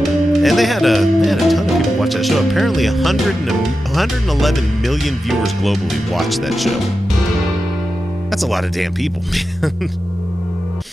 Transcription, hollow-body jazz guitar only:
X:1
M:4/4
L:1/8
Q:"Swing" 1/4=133
K:F
V:1 name="Hollow-body jazz guitar"
z6 z [G,C_E] | z6 z [G,B,FA] | z3 [G,B,E] z3 [G,B,FA] | z3 [B,EG]3 z2 |
[F,A,DG]8- | [F,A,DG]8 |]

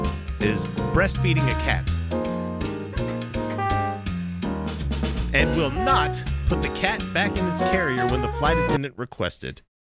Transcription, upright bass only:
X:1
M:3/4
L:1/8
Q:"Swing" 1/4=164
K:Fdor
V:1 name="Upright bass" clef=bass
E,,2 B,,,2 =B,,,2 | C,,2 (3D,, C,, A,,, =E,,2 | F,,2 G,,2 B,,2 | A,,2 G,,2 F,,2 |
E,,2 _D,,2 B,,,2 | [K:G#dor] G,,,2 B,,,2 C,,2 | D,, z F,,2 E,,2 | D,,2 C,,2 A,,,2 |]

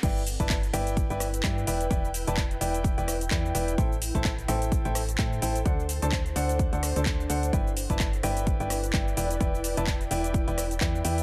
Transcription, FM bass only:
X:1
M:4/4
L:1/16
Q:"Swing 16ths" 1/4=128
K:G
V:1 name="FM bass" clef=bass
G,,,3 G,,,3 G,,,3 G,,,3 G,,2 E,,,2 | E,,,3 E,,,3 E,,,3 E,,,3 E,,2 E,,,2 | A,,,3 A,,,3 A,,,3 A,,,3 A,,2 A,,,2 | D,,3 D,,3 D,,3 D,,2 D,,3 D,,2 |
G,,,3 G,,,3 G,,,3 G,,,3 G,,,2 E,,,2 | E,,,3 E,,,3 E,,,3 E,,,3 E,,2 E,,2 |]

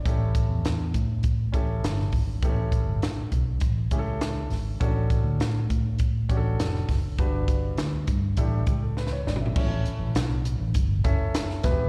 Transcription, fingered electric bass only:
X:1
M:4/4
L:1/16
Q:1/4=101
K:Amix
V:1 name="Fingered electric bass" clef=bass
A,,,3 E,, E,,2 A,,4 A,,,2 G,,,2 ^G,,,2 | A,,,3 G,,, z2 B,,,2 A,,,2 C,,4 ^G,,,2 | A,,,3 D,, A,,2 A,,4 A,,,2 =F,,,2 ^F,,,2 | G,,,4 D,,2 G,,2 A,,,2 C,,4 ^G,,,2 |
A,,,2 z A,,, B,,,3 A,,, G,,,2 z4 E,,, ^D,,, |]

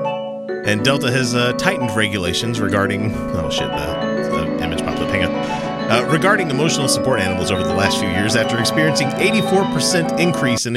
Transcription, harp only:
X:1
M:3/4
L:1/16
Q:1/4=102
K:D
V:1 name="Harp" clef=bass
A,4 E, B,2 E, A, C,3- | C,4 E, B,2 E, A, C,3 | E, D, C, A, E, B,2 E, A, C,2 A, | E, D, C, A, E, B,2 E, A, C,2 A,- |
A, E, C, A, F, B,2 F, A, C,2 A,- | A, E, C, A, F, B,2 F, A, C,2 A, |]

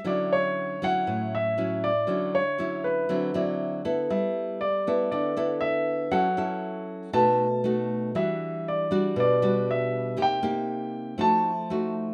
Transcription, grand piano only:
X:1
M:4/4
L:1/8
Q:1/4=119
K:D
V:1 name="Grand piano"
d c2 f2 e2 d- | d c2 B2 d2 z | [K:G] e2 d2 d2 e2 | f4 a3 z |
e2 d2 d2 e2 | g4 a3 z |]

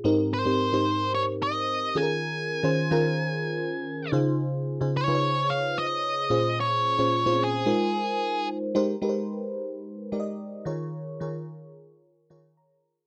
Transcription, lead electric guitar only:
X:1
M:4/4
L:1/8
Q:1/4=110
K:Ab
V:1 name="Lead electric guitar"
z c3 d e2 a- | a6- a z | z2 d2 f e3 | d3 A4 z |
z8 | z8 |]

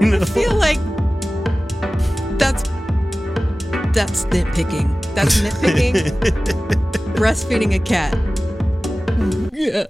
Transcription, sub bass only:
X:1
M:4/4
L:1/16
Q:"Swing 16ths" 1/4=126
K:Edor
V:1 name="Sub bass" clef=bass
E,,2 z E,,,3 E,, z E,,2 z E,,2 z E,, z | E,,2 z E,,,3 E,, z E,,2 z E,,2 z E,, z | E,,2 z E,,,3 E,, z E,,2 z E,,2 z E,, z | E,,2 z E,,,3 E,, z E,,2 z E,,2 z E,, z |
E,,2 z E,,,3 E,, z E,,2 z E,,2 z E,, z |]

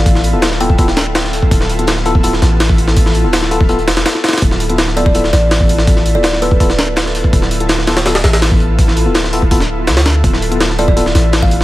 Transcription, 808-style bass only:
X:1
M:4/4
L:1/16
Q:1/4=165
K:Ddor
V:1 name="808-style bass" clef=bass
A,,,3 D,,,12 z | D,,,8- D,,,2 A,,,6- | A,,,3 D,,,6- D,,, E,,,2 z4 | D,,,8- D,,,2 A,,,6- |
A,,,3 D,,,12 z | D,,,8- D,,,2 A,,,6- | A,,,3 D,,,8- D,,, D,,4 | D,,,8- D,,,2 A,,,6 |]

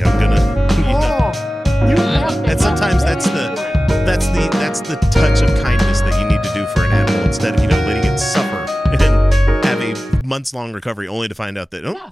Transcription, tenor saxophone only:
X:1
M:4/4
L:1/16
Q:"Swing 16ths" 1/4=94
K:Abdor
V:1 name="Tenor saxophone"
B,3 D3 E2 E2 D2 B,2 z2 | B,3 D3 E2 E2 D2 B,2 z2 | B3 d3 e2 e2 d2 B2 z2 | B3 d3 e2 e2 d2 B2 z2 |]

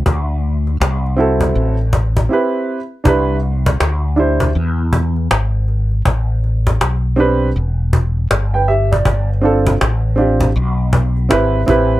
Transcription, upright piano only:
X:1
M:4/4
L:1/16
Q:"Swing 16ths" 1/4=80
K:Dmix
V:1 name="Upright piano"
z6 [CEFA]2 z4 [CEGB]2 z2 | [K:C] [DEGB]2 z4 [DEGc]2 z8 | z6 [CDGB]2 z4 z [Bg] [Ge] d- | d z [CDFA]2 z2 [CDFG]2 z4 [CEGB]2 [CEGB]2 |]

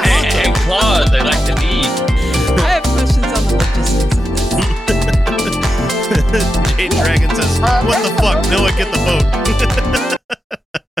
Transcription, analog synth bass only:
X:1
M:4/4
L:1/16
Q:"Swing 16ths" 1/4=118
K:F
V:1 name="Analog synth bass" clef=bass
G,,,3 G,,, z2 G,,,3 z G,,,3 D,,, z2 | C,,3 C,, z2 C,,3 z G,,,3 G,,,3 | F,,,3 F,,, z2 F,,,3 z F,,,3 C,, z2 | F,,,3 F,,, z2 F,,,3 z F,,,3 C,, z2 |
G,,,3 G,,, z2 G,,,3 z G,,,3 D,,, z2 |]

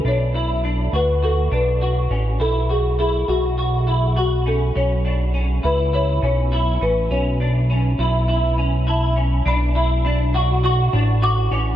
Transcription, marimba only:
X:1
M:4/4
L:1/8
Q:1/4=102
K:Bdor
V:1 name="Marimba"
c3 B A B3 | A G G F3 F A | c3 B c c2 B | c6 a2 |
b4 c'2 d'2 |]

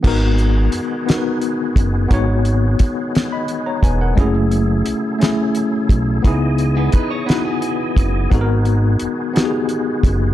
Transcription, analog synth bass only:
X:1
M:6/8
L:1/8
Q:3/8=58
K:G#phr
V:1 name="Analog synth bass" clef=bass
G,,,2 F,,, z2 F,,, | G,,,2 E,,, z2 E,,, | F,,,2 B,,, z2 B,,, | C,,2 F,,, z2 F,,, |
G,,,2 F,,, z2 F,,, |]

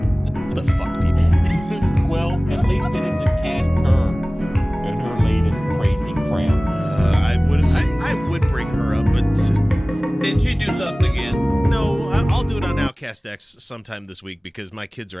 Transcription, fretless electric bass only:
X:1
M:4/4
L:1/16
Q:"Swing 16ths" 1/4=93
K:Elyd
V:1 name="Fretless electric bass" clef=bass
F,,,2 z4 E,,,3 z2 F,,,4- F,,, | F,,,2 z4 E,,,3 z6 z | E,,,2 z4 =D,,3 z2 E,,,4- E,,, | B,,,2 z4 C,,2 G,,,4 z4 |
[K:Gb] G,,,2 z4 D,,3 z2 G,,,4- G,,, |]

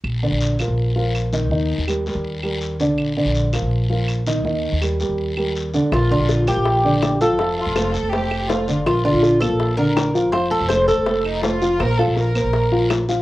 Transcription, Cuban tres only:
X:1
M:4/4
L:1/8
Q:1/4=163
K:Bb
V:1 name="Cuban tres"
z8 | z8 | z8 | z8 |
F F2 G4 A- | A3 z4 z | F F2 A2 B3 | c A c A2 z3 |
z8 |]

